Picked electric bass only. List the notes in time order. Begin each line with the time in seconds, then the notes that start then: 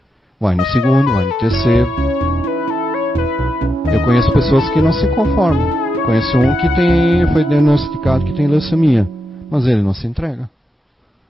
1.50 F#1
1.74 C#2
1.97 C#2
2.21 E1
3.15 E1
3.39 B1
3.62 B1
3.84 D#2
4.78 F#1
5.02 C#2
5.25 C#2
5.49 E1
6.42 F#1
6.66 C#2
6.89 C#2
7.12 E1
8.05 F#1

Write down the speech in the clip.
vai no segundo, vai no terceiro. Eu conheço pessoas que não se conformam. Conheço um que tem, foi diagnosticado que tem leucemia, mas ele não se entrega.